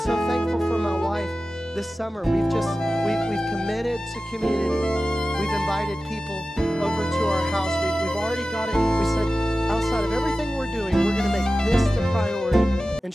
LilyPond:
<<
  \new Staff \with { instrumentName = "Violin" } { \time 4/4 \key a \minor \tempo 4 = 111 r1 | g''2. a''8 c'''8 | c'''2. a''4 | b''1 |
c'''4 a''4 c'''8 b''8 a''4 | \key c \major e''8 f''8 g''16 e''8 d''16 c''8. b'16 c''8 d''8 | }
  \new Staff \with { instrumentName = "Bandoneon" } { \time 4/4 \key a \minor gis'8. b'16 gis'8. a'16 b'4. r8 | r8 c''16 d''16 e''8. f''16 g''8. r4 r16 | r8 d''16 e''16 f''8. g''16 a''8. r4 r16 | r8 a'16 b'16 c''8. d''16 e''8. c''16 b'4 |
a'2. r4 | \key c \major r1 | }
  \new Staff \with { instrumentName = "Bandoneon" } { \time 4/4 \key a \minor r1 | r1 | r1 | r1 |
r1 | \key c \major <c' e' g'>4. <c' e' g'>8 <c' f' a'>8 r8 <c' f' a'>8 r8 | }
  \new Staff \with { instrumentName = "Nylon-string guitar" } { \time 4/4 \key a \minor <b, e gis b e'>1 | <e g c' e'>1 | <d a c' f'>1 | <b, d gis e'>1 |
<e a c' e'>1 | \key c \major <c e g c' e'>8 r4 <c f a c' f'>8 r4 <c f a c' f'>8 r8 | }
  \new Staff \with { instrumentName = "Upright bass" } { \clef bass \time 4/4 \key a \minor e,2.~ e,8. r16 | a,,2.~ a,,8. r16 | d,2.~ d,8. r16 | e,2.~ e,8. r16 |
a,,2.~ a,,8. r16 | \key c \major c,4~ c,16. r32 g,,16. r32 f,16. r8 r32 c,16. r16 des,32 d,32 r32 | }
>>